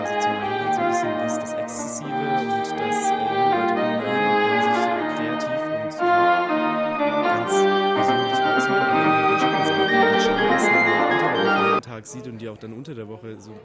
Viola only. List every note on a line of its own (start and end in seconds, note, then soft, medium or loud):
0.30 0.38 C4 soft
0.80 0.88 C4 soft
1.30 1.38 D#4 soft
1.78 1.86 D4 soft
2.04 2.12 C4 soft
2.28 3.49 A#3 soft
3.53 4.01 A#3 medium
4.02 4.26 C4 medium
4.26 4.52 C4 medium
4.51 5.01 D4 medium
4.99 5.80 D#4 soft
6.00 6.51 F4 medium
6.50 6.98 D#4 medium
6.98 7.22 D4 medium
7.23 7.47 F4 medium
7.47 7.95 G4 loud
7.96 8.01 D#4 medium
8.09 8.13 C4 medium
8.20 8.25 G3 medium
8.32 8.37 C4 medium
8.44 8.49 D#4 loud
8.57 8.62 C4 medium
8.69 8.74 G3 loud
8.81 8.85 C4 medium
8.92 8.97 C4 medium
9.05 9.09 G3 medium
9.17 9.22 D#3 medium
9.28 9.33 G3 medium
9.40 9.45 C4 loud
9.53 9.58 G3 medium
9.65 9.70 D#3 medium
9.77 9.82 G3 loud
9.90 10.03 A#3 medium
10.02 10.16 D#4 medium
10.14 10.27 A#3 medium
10.26 10.37 D#4 medium
10.37 10.51 G#3 medium
10.50 10.63 C4 medium
10.62 10.76 G#3 medium
10.74 10.86 C4 medium
10.87 11.00 F4 medium
10.99 11.12 D4 medium
11.11 11.25 F4 medium
11.23 11.35 D4 medium
11.36 11.49 G4 medium
11.47 11.61 D#4 medium
11.59 11.74 G4 medium
11.72 11.79 D#4 medium